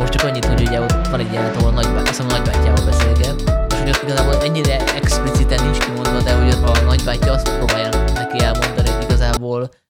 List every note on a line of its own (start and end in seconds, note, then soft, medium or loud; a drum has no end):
0.00 0.13 D1 loud
0.00 1.11 C#4 medium
0.00 1.11 E4 medium
0.00 1.10 F#4 medium
0.00 1.10 A4 medium
0.00 riser medium
0.11 0.18 A1 medium
0.19 0.36 E5 medium
0.19 clap loud
0.35 closed hi-hat soft
0.43 0.64 A1 medium
0.43 0.56 C#4 medium
0.43 0.56 E4 medium
0.43 0.56 F#4 medium
0.43 0.56 A4 medium
0.43 cross-stick medium
0.43 open hi-hat loud
0.58 kick medium
0.58 cross-stick medium
0.58 closed hi-hat medium
0.66 0.76 F#5 medium
0.66 closed hi-hat medium
0.82 0.87 F#5 medium
0.90 0.99 E5 medium
0.90 kick loud
0.90 cross-stick medium
0.90 open hi-hat loud
1.05 1.10 E5 medium
1.05 closed hi-hat medium
1.36 1.49 C#4 medium
1.36 1.49 E4 medium
1.36 1.49 F#4 medium
1.36 1.49 A4 medium
1.60 2.00 G1 loud
1.60 3.22 B3 medium
1.60 3.22 D4 medium
1.60 5.31 F#4 medium
1.60 6.95 A4 medium
1.60 kick loud
1.60 closed hi-hat medium
1.60 tambourine soft
1.83 2.01 B3 medium
1.83 2.01 D4 medium
1.83 2.01 F#4 medium
1.83 2.01 A4 medium
1.83 open hi-hat loud
1.83 tambourine medium
1.83 high woodblock medium
1.99 2.06 D1 medium
1.99 tambourine soft
2.07 clap loud
2.07 tambourine soft
2.22 closed hi-hat soft
2.30 2.51 D1 medium
2.30 2.43 B3 medium
2.30 2.43 D4 medium
2.30 2.43 F#4 medium
2.30 2.43 A4 medium
2.30 cross-stick medium
2.30 open hi-hat loud
2.30 tambourine medium
2.30 high woodblock medium
2.45 kick medium
2.45 closed hi-hat medium
2.45 tambourine soft
2.54 3.22 D2 loud
2.54 3.23 B3 medium
2.54 3.23 D4 medium
2.54 3.23 F#4 medium
2.54 3.23 A4 loud
2.54 closed hi-hat medium
2.54 tambourine soft
2.77 kick loud
2.77 cross-stick medium
2.77 open hi-hat loud
2.77 tambourine medium
2.92 2.98 D5 medium
2.92 closed hi-hat medium
2.92 tambourine soft
3.00 3.10 D5 medium
3.00 clap loud
3.00 tambourine soft
3.16 closed hi-hat medium
3.16 tambourine soft
3.24 3.45 D1 loud
3.24 5.33 D4 medium
3.24 5.33 E4 medium
3.24 open hi-hat loud
3.24 tambourine medium
3.39 closed hi-hat soft
3.39 tambourine soft
3.47 3.88 D1 loud
3.47 3.64 E5 medium
3.47 kick loud
3.47 closed hi-hat medium
3.47 tambourine soft
3.71 3.84 C#4 medium
3.71 3.84 E4 medium
3.71 3.84 F#4 medium
3.71 3.84 A4 loud
3.71 open hi-hat loud
3.71 tambourine medium
3.71 high woodblock medium
3.86 3.93 A1 medium
3.86 tambourine soft
3.94 clap loud
3.94 tambourine soft
4.09 closed hi-hat soft
4.17 4.39 A1 medium
4.17 4.30 C#4 medium
4.17 4.30 E4 medium
4.17 4.30 F#4 medium
4.17 4.30 A4 medium
4.17 open hi-hat loud
4.17 tambourine medium
4.17 high woodblock medium
4.33 4.65 D5 medium
4.33 closed hi-hat medium
4.33 tambourine soft
4.41 closed hi-hat medium
4.41 tambourine soft
4.65 kick loud
4.65 cross-stick medium
4.65 open hi-hat loud
4.65 tambourine medium
4.80 4.87 C#4 medium
4.80 4.87 E4 medium
4.80 4.87 F#4 medium
4.80 4.87 A4 loud
4.80 closed hi-hat medium
4.80 tambourine soft
4.88 clap loud
4.88 tambourine soft
5.03 5.10 D1 loud
5.03 kick loud
5.03 closed hi-hat medium
5.03 tambourine soft
5.11 5.56 B3 medium
5.11 5.56 D4 medium
5.11 5.56 F#4 medium
5.11 5.56 A4 medium
5.11 5.21 D5 medium
5.11 open hi-hat loud
5.11 tambourine medium
5.27 5.32 D5 medium
5.27 closed hi-hat soft
5.27 tambourine soft
5.35 5.75 G1 loud
5.35 6.97 B3 medium
5.35 6.97 D4 medium
5.35 9.37 F#4 medium
5.35 kick loud
5.35 closed hi-hat medium
5.35 tambourine soft
5.58 5.76 B3 medium
5.58 5.76 D4 medium
5.58 5.76 F#4 medium
5.58 5.76 A4 medium
5.58 open hi-hat loud
5.58 tambourine medium
5.58 high woodblock medium
5.74 5.81 D1 medium
5.74 tambourine soft
5.82 clap loud
5.82 tambourine soft
5.97 closed hi-hat soft
6.05 6.26 D1 medium
6.05 6.18 B3 medium
6.05 6.18 D4 medium
6.05 6.18 F#4 medium
6.05 6.18 A4 loud
6.05 cross-stick medium
6.05 open hi-hat loud
6.05 tambourine medium
6.05 high woodblock medium
6.20 kick medium
6.20 closed hi-hat medium
6.20 tambourine soft
6.28 6.97 D2 loud
6.28 6.98 B3 loud
6.28 6.98 D4 medium
6.28 6.98 F#4 medium
6.28 6.98 A4 loud
6.28 closed hi-hat medium
6.28 tambourine soft
6.52 kick loud
6.52 cross-stick medium
6.52 open hi-hat loud
6.52 tambourine medium
6.67 6.73 D5 medium
6.67 closed hi-hat medium
6.67 tambourine soft
6.75 6.85 D5 medium
6.75 clap loud
6.75 tambourine soft
6.91 closed hi-hat medium
6.91 tambourine soft
6.99 7.20 D1 loud
6.99 9.08 C#4 medium
6.99 9.08 E4 medium
6.99 9.08 A4 medium
6.99 open hi-hat loud
6.99 tambourine medium
7.14 closed hi-hat soft
7.14 tambourine soft
7.22 7.63 D1 loud
7.22 7.39 E5 medium
7.22 kick loud
7.22 closed hi-hat medium
7.22 tambourine soft
7.46 7.59 C#4 medium
7.46 7.59 E4 medium
7.46 7.59 F#4 medium
7.46 7.59 A4 loud
7.46 open hi-hat loud
7.46 tambourine medium
7.46 high woodblock medium
7.61 7.68 A1 medium
7.61 tambourine soft
7.69 7.86 E5 medium
7.69 clap loud
7.69 tambourine soft
7.85 closed hi-hat soft
7.93 8.14 A1 medium
7.93 8.06 C#4 medium
7.93 8.06 E4 medium
7.93 8.06 F#4 medium
7.93 8.06 A4 loud
7.93 open hi-hat loud
7.93 tambourine medium
7.93 high woodblock medium
8.08 closed hi-hat medium
8.08 tambourine soft
8.16 8.26 F#5 medium
8.16 closed hi-hat medium
8.16 tambourine soft
8.31 8.37 F#5 medium
8.39 8.49 E5 medium
8.39 kick loud
8.39 cross-stick medium
8.39 open hi-hat loud
8.39 tambourine medium
8.55 8.60 E5 medium
8.55 closed hi-hat medium
8.55 tambourine soft
8.63 clap loud
8.63 tambourine soft
8.78 8.85 D1 loud
8.78 kick loud
8.78 closed hi-hat medium
8.78 tambourine soft
8.87 8.99 C#4 medium
8.87 8.99 E4 medium
8.87 8.99 F#4 medium
8.87 8.99 A4 medium
8.87 open hi-hat loud
8.87 tambourine medium
9.02 closed hi-hat soft
9.02 tambourine soft
9.10 9.37 G1 loud
9.10 9.37 B3 medium
9.10 9.37 D4 medium
9.10 9.37 A4 medium
9.10 kick loud
9.10 closed hi-hat medium
9.10 tambourine soft
9.33 9.37 B3 medium
9.33 9.37 D4 medium
9.33 9.37 F#4 medium
9.33 9.37 A4 medium
9.33 open hi-hat loud
9.33 tambourine medium
9.33 high woodblock medium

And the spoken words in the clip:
Most csak annyit, hogy ugye ott van egy ilyen, ahol a nagybá, azt hiszem a nagybátyjával beszélget, és hogy ott igazából ennyire expliciten nincs kimondva, de hogy ott a nagybátyja azt próbálja neki elmondani, hogy igazából